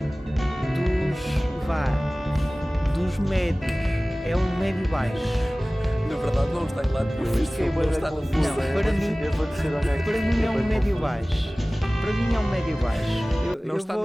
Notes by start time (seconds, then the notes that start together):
Already playing: D3 C4 E4 F#4
0.01 muted clean electric guitar stroke, closed hi-hat
0.12 muted clean electric guitar stroke, closed hi-hat
0.26 D2 A4 C5 F#5, closed hi-hat
0.36 F#4, muted clean electric guitar stroke, kick, snare
0.51 A4 C5 F#5, closed hi-hat
0.62 C3 E4 A4 C5 F#5, closed hi-hat
0.75 muted clean electric guitar stroke, closed hi-hat
0.86 muted clean electric guitar stroke, muted fingered electric bass stroke, kick, closed hi-hat
1.00 D3 A4 C5 F#5, closed hi-hat
1.12 B3, muted clean electric guitar stroke, closed hi-hat
1.25 D2, muted clean electric guitar stroke, snare, closed hi-hat
1.36 B3, muted clean electric guitar stroke, kick, snare
1.50 muted clean electric guitar stroke, closed hi-hat
1.61 C#2 C4 A4 C5 F#5, open hi-hat
1.75 A4 C5 F#5, closed hi-hat
1.86 D2 D4 A4 C5 F#5, kick, closed hi-hat
1.99 muted clean electric guitar stroke, closed hi-hat
2.10 muted clean electric guitar stroke, closed hi-hat
2.24 D2 A4 C5 F#5, closed hi-hat
2.36 D4, kick, snare
2.50 A4 C5 F#5, closed hi-hat
2.60 E2 A4 C5 F#5, closed hi-hat
2.75 muted clean electric guitar stroke, kick
2.85 muted clean electric guitar stroke, kick, closed hi-hat
2.99 F#2 A4 C5 F#5, closed hi-hat
3.10 F#1, muted clean electric guitar stroke, closed hi-hat
3.24 F#1, muted clean electric guitar stroke, snare, closed hi-hat
3.35 muted clean electric guitar stroke, kick, snare
3.49 F#2 A4 C5 F#5, closed hi-hat
3.60 D2 E4, muted clean electric guitar stroke, open hi-hat
3.74 G#1, muted clean electric guitar stroke, closed hi-hat
3.85 A1 C3 A3 G4 C5 E5, kick, closed hi-hat
3.99 muted clean electric guitar stroke, closed hi-hat
4.10 muted clean electric guitar stroke, closed hi-hat, tambourine
4.24 A1 G4 C5 E5, closed hi-hat
4.35 F#4, kick, snare, tambourine
4.49 G4 C5 E5, closed hi-hat
4.59 G2 E4 G4 C5 E5, closed hi-hat, tambourine
4.73 muted clean electric guitar stroke, closed hi-hat
4.84 muted clean electric guitar stroke, muted fingered electric bass stroke, kick, closed hi-hat, tambourine
4.98 A2 G4 C5 E5, closed hi-hat
5.09 B3, muted clean electric guitar stroke, closed hi-hat
5.23 A1, muted clean electric guitar stroke, snare, closed hi-hat
5.34 muted clean electric guitar stroke, kick, snare, tambourine
5.48 muted clean electric guitar stroke, closed hi-hat
5.59 G#1 A3 G4 C5 E5, open hi-hat, tambourine
5.73 G4 C5 E5, closed hi-hat
5.84 A1 G4 C5 E5, kick, closed hi-hat, tambourine
5.98 muted clean electric guitar stroke, closed hi-hat
6.09 B3, muted clean electric guitar stroke, closed hi-hat, tambourine
6.23 A1 G4 C5 E5, closed hi-hat
6.34 muted clean electric guitar stroke, kick, snare, tambourine
6.47 G4 C5 E5, closed hi-hat
6.54 D4
6.59 G2 C4 G4 C5 E5, closed hi-hat, tambourine
6.73 muted clean electric guitar stroke, closed hi-hat
6.84 muted clean electric guitar stroke, muted fingered electric bass stroke, kick, closed hi-hat, tambourine
6.97 A2 G4 C5 E5, closed hi-hat
7.08 G4 C5 E5, closed hi-hat, tambourine
7.23 A1, muted clean electric guitar stroke, snare, closed hi-hat
7.33 muted clean electric guitar stroke, kick, snare, tambourine
7.47 G4 C5 E5, closed hi-hat
7.58 E1 D3 G3 E4, muted clean electric guitar stroke, open hi-hat, tambourine
7.73 muted clean electric guitar stroke, closed hi-hat
7.83 G4 D5 E5, kick, closed hi-hat, tambourine
7.97 muted clean electric guitar stroke, closed hi-hat
8.08 muted clean electric guitar stroke, closed hi-hat, tambourine
8.22 E2 G4 D5 E5, closed hi-hat
8.33 F#4, muted clean electric guitar stroke, kick, snare, tambourine
8.47 G4 D5 E5, closed hi-hat
8.58 E2 E4 G4 D5 E5, closed hi-hat, tambourine
8.72 muted clean electric guitar stroke, closed hi-hat
8.83 muted clean electric guitar stroke, kick, closed hi-hat, tambourine
8.96 E3 G4 D5 E5, closed hi-hat
9.08 muted clean electric guitar stroke, closed hi-hat
9.21 E2, muted clean electric guitar stroke, snare, closed hi-hat
9.32 D4, muted clean electric guitar stroke, kick, snare, tambourine
9.47 muted clean electric guitar stroke, closed hi-hat
9.57 D#2 E4 F#4 G4 D5 E5, open hi-hat, tambourine
9.72 G4 D5 E5, closed hi-hat
9.82 E2 G4 D5 E5, kick, closed hi-hat
9.96 muted clean electric guitar stroke, closed hi-hat
10.07 muted clean electric guitar stroke, closed hi-hat, tambourine
10.21 E2 G4 D5 E5, closed hi-hat
10.32 kick, snare, tambourine
10.46 G4 D5 E5, closed hi-hat
10.57 B2 G4 D5 E5, closed hi-hat, tambourine
10.71 muted clean electric guitar stroke, kick, closed hi-hat
10.82 muted clean electric guitar stroke, kick, closed hi-hat, tambourine
10.95 E3 G4 D5 E5, closed hi-hat
11.07 muted clean electric guitar stroke, closed hi-hat, tambourine
11.21 E2, muted clean electric guitar stroke, snare, closed hi-hat
11.31 muted clean electric guitar stroke, kick, snare, tambourine
11.46 G4 D5 E5
11.56 G#1, muted clean electric guitar stroke, snare, tambourine
11.71 muted clean electric guitar stroke, snare
11.81 A1 C3 A3 G4 C5 E5 C6, kick, closed hi-hat
11.95 muted clean electric guitar stroke, closed hi-hat
12.06 A1, muted clean electric guitar stroke, closed hi-hat
12.20 G4 C5 E5, closed hi-hat
12.31 F#4, muted clean electric guitar stroke, kick, snare
12.45 C2 G4 C5 E5, closed hi-hat
12.56 E4 G4 C5 E5, closed hi-hat
12.70 B1, muted clean electric guitar stroke, closed hi-hat
12.81 E4, muted clean electric guitar stroke, kick, closed hi-hat
12.94 A1 G4 C5 E5, closed hi-hat
13.06 A2 B4 B5, muted clean electric guitar stroke, closed hi-hat
13.20 D4, muted clean electric guitar stroke, snare, closed hi-hat
13.31 muted clean electric guitar stroke, kick, snare
13.44 muted clean electric guitar stroke, closed hi-hat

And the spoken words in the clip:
dos vá dos médios. É um médio baixo. Na verdade, não está em lado nenhum. Este filme não está na lista. Não, para mim, eu vou ser honesto. Para mim é um médio baixo para mim é um médio baixo. Eu, não eu está vou...